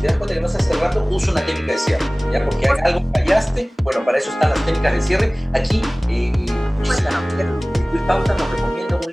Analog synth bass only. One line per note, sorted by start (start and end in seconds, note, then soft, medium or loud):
0.59 0.88 D#1 medium
0.91 1.34 G1 loud
2.00 2.48 G1 medium
2.50 2.62 D#1 loud
2.64 3.12 F1 loud
3.15 3.44 F1 loud
3.47 3.58 F1 loud
4.56 5.17 G#1 loud
5.19 5.67 F1 loud
5.70 5.99 F1 loud
6.02 6.45 A#1 loud
6.47 6.95 G#1 medium
7.75 8.23 D#1 loud
8.58 8.68 D#1 loud